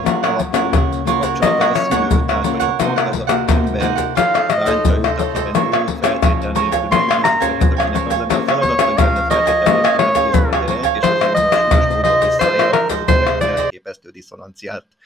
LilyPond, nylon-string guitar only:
\new Staff \with { instrumentName = "Nylon-string guitar" } { \time 4/4 \key bes \minor \tempo 4 = 87 << { <bes des' f'>8 r16 <bes des' f'>8. <bes des' f'>8 <bes des' f'>8. <bes des'>8. <bes des' f'>16 r16 | <bes ees' ges'>8 r16 <bes ees' ges'>8. <bes ees' ges'>8 <ees' a' des''>8 r16 <ees' a' des''>8. <ees' a' des''>8 | <des' aes' c''>8. <des' aes' c''>8. <des' aes' c''>16 r16 <des' aes' c''>8 r16 <des' aes' c''>8. <des' aes' c''>16 r16 | <des' aes' c''>8 r16 <des' aes' c''>8. <des' aes' c''>16 r16 <des' aes' c''>8. <des' aes'>8. <des' aes' c''>8 |
\key f \minor <ees' aes'>8 r16 <ees' aes' c''>8 <ees' aes' c''>4 <ees' aes' c''>8. <ees' aes' c''>16 r16 <ees' aes' c''>16 r16 | } \\ { ges4 des4 ges4 des4 | c4 c4 f4 c4 | bes4 f4 bes4 f4 | bes4 f4 bes4 f4 |
f4 c4 f4 c4 | } >> }